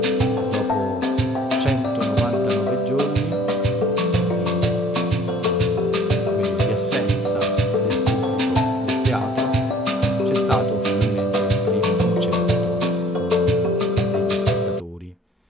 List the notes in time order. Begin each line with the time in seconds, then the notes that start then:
Already playing: G3 A4
0.04 C4, shekere
0.20 C4 G5, shekere
0.37 C5 A5
0.53 C4, shekere
0.70 E5 A5
1.02 C4 G4 C5, shekere
1.18 shekere
1.35 E5 G5
1.51 C4 E5, shekere
1.67 shekere
1.84 C4 D5
2.00 G3, shekere
2.17 G3 D5, shekere
2.33 G4 E5
2.50 G3, shekere
2.67 B4 E5
2.99 G3 D4 G4, shekere
3.16 shekere
3.32 B4 D5
3.48 G3 B4, shekere
3.64 shekere
3.81 G3 A4
3.97 F3, shekere
4.14 F3 C5, shekere
4.30 F4 D5
4.46 F3, shekere
4.63 A4 D5, shekere
4.95 F3 C4 F4, shekere
5.12 shekere
5.28 A4 C5
5.44 F3 A4, shekere
5.60 shekere
5.77 F3 G4
5.94 G3, shekere
6.10 G3 D5, shekere
6.26 G4 E5
6.43 G3, shekere
6.59 B4 E5, shekere
6.92 G3 D4 B4, shekere
7.09 shekere
7.25 B4 D5
7.41 G3 B4 E5, shekere
7.58 shekere
7.74 G3 A4
7.90 C4, shekere
8.06 C4 G5, shekere
8.23 C5 A5
8.40 C4, shekere
8.56 E5 A5, shekere
8.88 C4 G4 E5, shekere
9.05 shekere
9.21 E5 G5
9.37 C4 E5 A5, shekere
9.54 shekere
9.70 C4 D5
9.87 G3, shekere
10.03 G3 D5, shekere
10.20 G4
10.35 G3, shekere
10.52 B4 E5, shekere
10.85 G3 D4 B4, shekere
11.01 shekere
11.18 B4 D5
11.34 G3 B4 E5, shekere
11.50 shekere
11.67 G3 A4
11.83 F3, shekere
11.99 F3 C5, shekere
12.16 F4 D5
12.32 F3, shekere
12.49 A4 D5, shekere
12.82 F3 C4 A4, shekere
13.15 A4 C5
13.31 F3 A4 D5, shekere
13.48 shekere
13.64 F3 G4
13.80 G3, shekere
13.97 G3 D5, shekere
14.14 G4 E5
14.30 G3, shekere
14.47 B4 E5, shekere